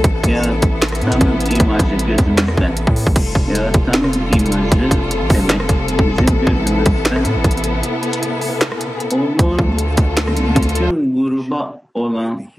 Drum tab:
CC |------------------------------------------------------------------------------------------------|------------------------------------------------------------------------------------------------|x-----------------------------------------------------------------------------------------------|------------------------------------------------------------------------------------------------|
HH |x-----------x-----------x-----------x-----------x---x---x---x-----x-----x-----------x--x--x--x--|x-----------x-----------x-----------x-----------x-----------------------x-----------o-----------|x-----------------------x-----------x-----------x-----------x-----------x---x---x---x-----------|x-----------x-----------x-----------o-----------x-----------x-----------x-----------------------|
CP |------------------------------------------------x-----------------------------------------------|------------------------------------------------x-----------------------------------------------|------------------------------------------------x-----------------------------------------------|------------------------------------------------x-----------------------------------------------|
SD |------------------------------------------------o-----r-----------------------------------------|------------------------------------------------o-----r-----------------------------------------|------------------------------------------------o-----r-----------------------------------------|------------------------------------------------o-----r-----------------------------------------|
BD |o-----------o-----------------------o-----------------------------------o-----------------------|o-----------o-----------------------o-----------------------o-----------------o-----------o-----|o-----------o-----------------------o-----------------------------------o-----------------------|o-----------o-----------------------o-----------------------o-----------------o-----------o-----|

CC |------------------------------------------------------------------------------------------------|------------------------------------------------------------------------------------------------|------------------------------------------------------------------------------------------------|
HH |x-----------------------x-----------x-----------x-----------x-----------x---x---x---x-----------|x-----------x-----x-----x-----------o-----------x-----------x-----------x-----x-----------------|x-----------------------x-----------x-----------x-----------x-----------x---x---x---x-----------|
CP |------------------------------------------------x-----------------------------------------------|------------------------------------------------x-----------------------------------------------|------------------------------------------------x-----------------------------------------------|
SD |------------------------------------------------o-----r-----------------------------------------|------------------------------------------------o-----r-----------------------------------------|------------------------------------------------o-----r-----------------------------------------|
BD |o-----------o-----------------------o-----------------------------------o-----------------------|------------------------------------------------------------------------------------------------|o-----------o-----------------------o-----------------------------------o-----------------------|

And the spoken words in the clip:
yaratanın imajı gözümüzde yaratanın imajı demek bizim gözümüzde onun bütün gruba olan